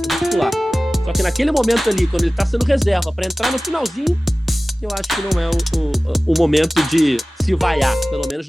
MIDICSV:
0, 0, Header, 1, 4, 480
1, 0, Start_track
1, 0, Tempo, 416667
1, 1084, Time_signature, 4, 2, 24, 8
1, 9571, End_track
2, 0, Start_track
2, 0, Title_t, "Nylon-string guitar"
2, 0, Program_c, 0, 24
2, 0, Note_on_c, 0, 64, 83
2, 198, Note_off_c, 0, 64, 0
2, 246, Note_on_c, 0, 65, 69
2, 445, Note_off_c, 0, 65, 0
2, 483, Note_on_c, 0, 67, 73
2, 584, Note_off_c, 0, 67, 0
2, 606, Note_on_c, 0, 69, 92
2, 806, Note_off_c, 0, 69, 0
2, 849, Note_on_c, 0, 72, 80
2, 1047, Note_off_c, 0, 72, 0
2, 8765, Note_on_c, 0, 70, 94
2, 8965, Note_off_c, 0, 70, 0
2, 9003, Note_on_c, 0, 72, 83
2, 9571, Note_off_c, 0, 72, 0
2, 9571, End_track
3, 0, Start_track
3, 0, Title_t, "808-style bass"
3, 0, Program_c, 1, 38
3, 0, Note_on_c, 1, 38, 105
3, 798, Note_off_c, 1, 38, 0
3, 844, Note_on_c, 1, 38, 106
3, 1075, Note_off_c, 1, 38, 0
3, 1084, Note_on_c, 1, 34, 113
3, 1315, Note_off_c, 1, 34, 0
3, 1324, Note_on_c, 1, 34, 100
3, 2246, Note_off_c, 1, 34, 0
3, 2285, Note_on_c, 1, 34, 103
3, 2515, Note_off_c, 1, 34, 0
3, 2524, Note_on_c, 1, 34, 110
3, 2755, Note_off_c, 1, 34, 0
3, 2764, Note_on_c, 1, 34, 104
3, 2995, Note_off_c, 1, 34, 0
3, 3004, Note_on_c, 1, 38, 112
3, 3234, Note_off_c, 1, 38, 0
3, 3244, Note_on_c, 1, 38, 101
3, 4638, Note_off_c, 1, 38, 0
3, 4684, Note_on_c, 1, 38, 104
3, 4915, Note_off_c, 1, 38, 0
3, 4924, Note_on_c, 1, 33, 117
3, 5155, Note_off_c, 1, 33, 0
3, 5164, Note_on_c, 1, 33, 104
3, 6086, Note_off_c, 1, 33, 0
3, 6124, Note_on_c, 1, 33, 101
3, 6354, Note_off_c, 1, 33, 0
3, 6364, Note_on_c, 1, 33, 111
3, 6595, Note_off_c, 1, 33, 0
3, 6604, Note_on_c, 1, 33, 103
3, 6835, Note_off_c, 1, 33, 0
3, 6844, Note_on_c, 1, 38, 111
3, 7075, Note_off_c, 1, 38, 0
3, 7084, Note_on_c, 1, 38, 103
3, 8478, Note_off_c, 1, 38, 0
3, 8525, Note_on_c, 1, 38, 102
3, 8755, Note_off_c, 1, 38, 0
3, 8765, Note_on_c, 1, 34, 115
3, 8995, Note_off_c, 1, 34, 0
3, 9005, Note_on_c, 1, 34, 107
3, 9571, Note_off_c, 1, 34, 0
3, 9571, End_track
4, 0, Start_track
4, 0, Title_t, "Drums"
4, 45, Note_on_c, 9, 42, 57
4, 125, Note_off_c, 9, 42, 0
4, 125, Note_on_c, 9, 39, 116
4, 125, Note_on_c, 9, 42, 60
4, 205, Note_off_c, 9, 42, 0
4, 205, Note_on_c, 9, 42, 60
4, 240, Note_off_c, 9, 39, 0
4, 285, Note_off_c, 9, 42, 0
4, 285, Note_on_c, 9, 42, 58
4, 362, Note_off_c, 9, 42, 0
4, 362, Note_on_c, 9, 42, 84
4, 478, Note_off_c, 9, 42, 0
4, 603, Note_on_c, 9, 42, 91
4, 718, Note_off_c, 9, 42, 0
4, 847, Note_on_c, 9, 42, 68
4, 962, Note_off_c, 9, 42, 0
4, 1084, Note_on_c, 9, 42, 68
4, 1200, Note_off_c, 9, 42, 0
4, 1324, Note_on_c, 9, 46, 80
4, 1439, Note_off_c, 9, 46, 0
4, 1562, Note_on_c, 9, 42, 84
4, 1677, Note_off_c, 9, 42, 0
4, 1804, Note_on_c, 9, 42, 60
4, 1884, Note_off_c, 9, 42, 0
4, 1884, Note_on_c, 9, 42, 60
4, 1965, Note_off_c, 9, 42, 0
4, 1965, Note_on_c, 9, 42, 60
4, 2044, Note_off_c, 9, 42, 0
4, 2044, Note_on_c, 9, 39, 116
4, 2044, Note_on_c, 9, 42, 61
4, 2124, Note_off_c, 9, 42, 0
4, 2124, Note_on_c, 9, 42, 58
4, 2159, Note_off_c, 9, 39, 0
4, 2204, Note_off_c, 9, 42, 0
4, 2204, Note_on_c, 9, 42, 61
4, 2281, Note_off_c, 9, 42, 0
4, 2281, Note_on_c, 9, 42, 85
4, 2397, Note_off_c, 9, 42, 0
4, 2523, Note_on_c, 9, 42, 88
4, 2638, Note_off_c, 9, 42, 0
4, 2767, Note_on_c, 9, 42, 65
4, 2882, Note_off_c, 9, 42, 0
4, 3005, Note_on_c, 9, 42, 68
4, 3120, Note_off_c, 9, 42, 0
4, 3244, Note_on_c, 9, 42, 77
4, 3359, Note_off_c, 9, 42, 0
4, 3483, Note_on_c, 9, 42, 83
4, 3598, Note_off_c, 9, 42, 0
4, 3725, Note_on_c, 9, 42, 60
4, 3804, Note_off_c, 9, 42, 0
4, 3804, Note_on_c, 9, 42, 59
4, 3885, Note_off_c, 9, 42, 0
4, 3885, Note_on_c, 9, 42, 60
4, 3964, Note_off_c, 9, 42, 0
4, 3964, Note_on_c, 9, 39, 117
4, 3964, Note_on_c, 9, 42, 59
4, 4044, Note_off_c, 9, 42, 0
4, 4044, Note_on_c, 9, 42, 60
4, 4079, Note_off_c, 9, 39, 0
4, 4125, Note_off_c, 9, 42, 0
4, 4125, Note_on_c, 9, 42, 60
4, 4202, Note_off_c, 9, 42, 0
4, 4202, Note_on_c, 9, 42, 85
4, 4317, Note_off_c, 9, 42, 0
4, 4443, Note_on_c, 9, 42, 91
4, 4558, Note_off_c, 9, 42, 0
4, 4687, Note_on_c, 9, 42, 66
4, 4802, Note_off_c, 9, 42, 0
4, 4924, Note_on_c, 9, 42, 67
4, 5039, Note_off_c, 9, 42, 0
4, 5164, Note_on_c, 9, 46, 81
4, 5279, Note_off_c, 9, 46, 0
4, 5403, Note_on_c, 9, 42, 81
4, 5518, Note_off_c, 9, 42, 0
4, 5644, Note_on_c, 9, 42, 44
4, 5725, Note_off_c, 9, 42, 0
4, 5725, Note_on_c, 9, 42, 59
4, 5805, Note_off_c, 9, 42, 0
4, 5805, Note_on_c, 9, 42, 72
4, 5885, Note_on_c, 9, 39, 118
4, 5886, Note_off_c, 9, 42, 0
4, 5886, Note_on_c, 9, 42, 77
4, 6000, Note_off_c, 9, 39, 0
4, 6001, Note_off_c, 9, 42, 0
4, 6123, Note_on_c, 9, 42, 85
4, 6238, Note_off_c, 9, 42, 0
4, 6365, Note_on_c, 9, 42, 75
4, 6445, Note_off_c, 9, 42, 0
4, 6445, Note_on_c, 9, 42, 76
4, 6525, Note_off_c, 9, 42, 0
4, 6525, Note_on_c, 9, 42, 72
4, 6608, Note_off_c, 9, 42, 0
4, 6608, Note_on_c, 9, 42, 67
4, 6723, Note_off_c, 9, 42, 0
4, 6845, Note_on_c, 9, 42, 65
4, 6960, Note_off_c, 9, 42, 0
4, 7084, Note_on_c, 9, 42, 78
4, 7199, Note_off_c, 9, 42, 0
4, 7323, Note_on_c, 9, 42, 87
4, 7438, Note_off_c, 9, 42, 0
4, 7565, Note_on_c, 9, 42, 62
4, 7645, Note_off_c, 9, 42, 0
4, 7645, Note_on_c, 9, 42, 60
4, 7725, Note_off_c, 9, 42, 0
4, 7725, Note_on_c, 9, 42, 60
4, 7805, Note_off_c, 9, 42, 0
4, 7805, Note_on_c, 9, 39, 115
4, 7805, Note_on_c, 9, 42, 58
4, 7885, Note_off_c, 9, 42, 0
4, 7885, Note_on_c, 9, 42, 61
4, 7920, Note_off_c, 9, 39, 0
4, 7965, Note_off_c, 9, 42, 0
4, 7965, Note_on_c, 9, 42, 59
4, 8043, Note_off_c, 9, 42, 0
4, 8043, Note_on_c, 9, 42, 84
4, 8158, Note_off_c, 9, 42, 0
4, 8283, Note_on_c, 9, 42, 91
4, 8398, Note_off_c, 9, 42, 0
4, 8528, Note_on_c, 9, 42, 68
4, 8643, Note_off_c, 9, 42, 0
4, 8765, Note_on_c, 9, 42, 68
4, 8880, Note_off_c, 9, 42, 0
4, 9003, Note_on_c, 9, 46, 78
4, 9119, Note_off_c, 9, 46, 0
4, 9243, Note_on_c, 9, 42, 86
4, 9358, Note_off_c, 9, 42, 0
4, 9485, Note_on_c, 9, 42, 60
4, 9571, Note_off_c, 9, 42, 0
4, 9571, End_track
0, 0, End_of_file